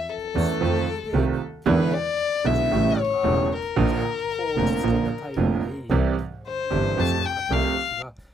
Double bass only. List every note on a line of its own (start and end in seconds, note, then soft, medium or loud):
0.35 0.57 E2 medium
0.61 0.83 F2 medium
1.13 1.36 C2 medium
1.67 1.89 E2 medium
2.45 2.67 B1 medium
2.72 2.94 A1 medium
3.25 3.47 E1 medium
3.78 4.00 A#1 medium
4.57 4.79 F1 medium
4.84 5.06 A#1 medium
5.37 5.60 F1 medium
5.90 6.13 C2 medium
6.71 6.94 G1 medium
6.97 7.20 F2 medium
7.50 7.72 C2 medium